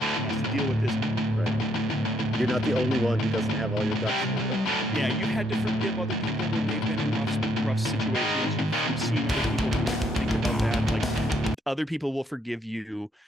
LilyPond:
<<
  \new Staff \with { instrumentName = "Distorted electric guitar" } { \clef bass \time 4/4 \key c \mixolydian \tempo 4 = 104 <d, a, d>16 <d, a,>16 <d, a,>16 <d, a,>16 <d, a,>8 <d, a,>16 <d, a,>16 <d, a,>8 <d, a,>16 <d, a,>16 <d, a,>16 <d, a,>16 <d, a,>16 <d, a,>16 | <d, a,>16 <d, a,>16 <d, a,>16 <d, a,>16 <d, a,>8 <d, a,>16 <d, a,>16 <d, a,>8 <d, a,>16 <d, a,>16 <c g c'>16 <c g>16 <c g>16 <c g>16 | <d, a, d>16 <d, a,>16 <d, a,>16 <d, a,>16 <d, a,>8 <d, a,>16 <d, a,>16 <d, a,>8 <d, a,>16 <d, a,>16 <d, a,>16 <d, a,>16 <d, a,>16 <d, a,>16 | <d, a,>16 <d, a,>16 <d, a,>16 <d, a,>16 <d, a,>8 <d, a,>16 <d, a,>16 <gis, dis gis>8 <gis, dis>16 <gis, dis>16 <ees, bes, ees>16 <ees, bes,>16 <ees, bes,>16 <ees, bes,>16 |
<d, a, d>16 <d, a,>16 <d, a,>16 <d, a,>16 <d, a,>8 <d, a,>16 <d, a,>16 <d, a,>8 <d, a,>16 <d, a,>16 <d, a,>16 <d, a,>16 <d, a,>16 <d, a,>16 | }
  \new Staff \with { instrumentName = "Distorted electric guitar" } { \clef bass \time 4/4 \key c \mixolydian <d, a, d>16 <d, a,>16 <d, a,>16 <d, a,>16 <d, a,>8 <d, a,>16 <d, a,>16 <d, a,>8 <d, a,>16 <d, a,>16 <d, a,>16 <d, a,>16 <d, a,>16 <d, a,>16 | <d, a,>16 <d, a,>16 <d, a,>16 <d, a,>16 <d, a,>8 <d, a,>16 <d, a,>16 <d, a,>8 <d, a,>16 <d, a,>16 <c g c'>16 <c g>16 <c g>16 <c g>16 | <d, a, d>16 <d, a,>16 <d, a,>16 <d, a,>16 <d, a,>8 <d, a,>16 <d, a,>16 <d, a,>8 <d, a,>16 <d, a,>16 <d, a,>16 <d, a,>16 <d, a,>16 <d, a,>16 | <d, a,>16 <d, a,>16 <d, a,>16 <d, a,>16 <d, a,>8 <d, a,>16 <d, a,>16 <gis, dis gis>8 <gis, dis>16 <gis, dis>16 <ees, bes, ees>16 <ees, bes,>16 <ees, bes,>16 <ees, bes,>16 |
<d, a, d>16 <d, a,>16 <d, a,>16 <d, a,>16 <d, a,>8 <d, a,>16 <d, a,>16 <d, a,>8 <d, a,>16 <d, a,>16 <d, a,>16 <d, a,>16 <d, a,>16 <d, a,>16 | }
  \new Staff \with { instrumentName = "Picked electric bass" } { \clef bass \time 4/4 \key c \mixolydian r1 | r1 | r1 | r1 |
d,,8 d,,8 d,,8 d,,8 cis,8 d,,8 d,,8 d,,8 | }
  \new DrumStaff \with { instrumentName = "Drums" } \drummode { \time 4/4 r4 r4 r4 r4 | r4 r4 r4 r4 | r4 r4 r4 r4 | r4 r4 r4 r4 |
<hho bd>16 bd16 bd16 bd16 <hho bd sn>16 bd16 bd16 bd16 <hho bd>16 bd16 bd16 bd16 <hho bd sn>16 bd16 bd16 bd16 | }
>>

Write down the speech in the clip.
has to deal with this right you're not the only one who doesn't have all your ducks in a row. Yeah you've had to forgive other people when they've been in rough rough situations. You've you've seen other people do it. You think about that like other people will forgive you